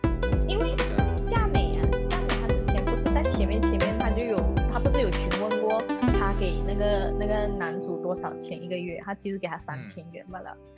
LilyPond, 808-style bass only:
\new Staff \with { instrumentName = "808-style bass" } { \clef bass \time 4/4 \key e \minor \tempo 4 = 159 e,,8 b,,16 g,,4.~ g,,16 e,8 d,,8 e,,8 | e,,8. e,,4.~ e,,16 e,,8 e,,4 | c,8 e,16 c,4~ c,16 g16 c,16 c,8 r8 c,8 | g,,8. g,,4~ g,,16 r2 |
e,,1 | r1 | }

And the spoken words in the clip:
因为夏美啊，夏美她之前不是在前面前面她就有她不是有询问过他给那个那个男主多少钱一个月，他其实给他三千元罢了，